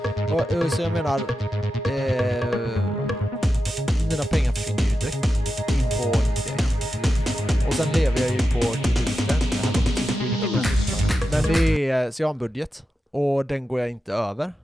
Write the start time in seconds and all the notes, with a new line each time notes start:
Already playing: G#4 D#5 A#5
0.04 G#2, cross-stick
0.16 G#2
0.27 G#2
0.39 A#2, cross-stick
0.50 G#2
0.61 C#3, cross-stick
0.72 G#2, cross-stick
0.84 G#2
0.95 G#2
1.06 G#2
1.17 G#3
1.29 B2, cross-stick
1.40 G#2
1.51 G#2
1.62 G#2
1.74 A#2
1.85 G#2, cross-stick
1.97 C#3
2.08 G#2
2.19 G#2, cross-stick
2.30 G#2
2.42 G#2, cross-stick
2.53 G#3, cross-stick, swell
2.64 B2
2.75 G2
2.87 G#2
2.98 C#3
3.09 G#2, cross-stick
3.20 G#2
3.32 B3
3.43 G#2 G#4, kick, snare, closed hi-hat, riser
3.52 A#2 D#5, closed hi-hat
3.65 G#2, open hi-hat
3.77 C#3, closed hi-hat
3.88 G#2, kick, snare, closed hi-hat
3.94 A#5
4.00 G#2, closed hi-hat
4.10 G#2, open hi-hat
4.22 G#2, closed hi-hat
4.33 G#3, kick, snare, closed hi-hat
4.45 B2, closed hi-hat
4.56 G#2, open hi-hat
4.67 G#2, closed hi-hat
4.78 G#2, kick, snare, closed hi-hat
4.90 A#2, closed hi-hat
5.01 G#2, open hi-hat
5.12 C#3, closed hi-hat
5.23 G#2, kick, snare, closed hi-hat
5.35 G#2, closed hi-hat
5.46 G#2, open hi-hat
5.57 G#2, closed hi-hat
5.68 G#3, kick, snare, closed hi-hat
5.80 B2, closed hi-hat
5.91 G#2, open hi-hat
6.03 G#2, closed hi-hat
6.13 G#2, kick, snare, closed hi-hat
6.25 A#2, closed hi-hat
6.36 G#2, open hi-hat
6.48 C#3, closed hi-hat
6.59 G#2, kick, snare, closed hi-hat
6.70 G#2, closed hi-hat
6.81 G#2, open hi-hat
6.93 G#2, closed hi-hat
7.04 G#3, kick, snare, closed hi-hat
7.15 B2, closed hi-hat
7.26 G#2, snare, open hi-hat
7.38 G#2, closed hi-hat
7.49 G#2, kick, snare, closed hi-hat
7.60 A#2, closed hi-hat
7.71 G#2, snare, open hi-hat
7.83 C#3, closed hi-hat
7.94 G#3, kick, snare, closed hi-hat
8.06 B2, closed hi-hat
8.16 G#2, snare, open hi-hat
8.28 G#2, closed hi-hat
8.39 G#2, kick, snare, closed hi-hat
8.51 A#2, closed hi-hat
8.62 G#2, snare, open hi-hat
8.73 C#3, closed hi-hat
8.84 G#3, kick, snare, closed hi-hat
8.96 B2, snare, closed hi-hat
9.07 G#2, snare, open hi-hat
9.18 G#2, snare, closed hi-hat
9.29 G#3, kick, snare, closed hi-hat
9.41 B2, snare, closed hi-hat
9.52 G#2, snare, open hi-hat
9.63 G#2, snare, closed hi-hat
9.74 G#3, kick, snare, closed hi-hat, swell
9.86 B2, snare, closed hi-hat
9.97 G#3, snare, open hi-hat
10.09 B2, snare, closed hi-hat
10.19 G#3
10.31 B2
10.42 G#3, high tom
10.54 B2, mid tom
10.65 G#2, kick, clap, closed hi-hat, crash, ride, impact
10.76 G2, closed hi-hat
10.87 G#1 G3, open hi-hat
10.99 G#1 G#2, closed hi-hat
11.10 G2, kick, clap, closed hi-hat, ride
11.21 G#2, cross-stick, closed hi-hat
11.32 G#1 B2, open hi-hat
11.44 G#1 G#3, cross-stick, closed hi-hat
11.55 B2, kick, cross-stick, clap, closed hi-hat, ride
11.67 G#2, closed hi-hat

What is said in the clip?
Och, eh, så jag menar, eh, mina pengar försvinner ju direkt in Ja. på investeringar. Det gör mina med. Jag och sen blir lever jag ju på krediter, det här låter ju sjukt Jävla men, sossfall. men det är, så jag har en budget och den går jag inte över.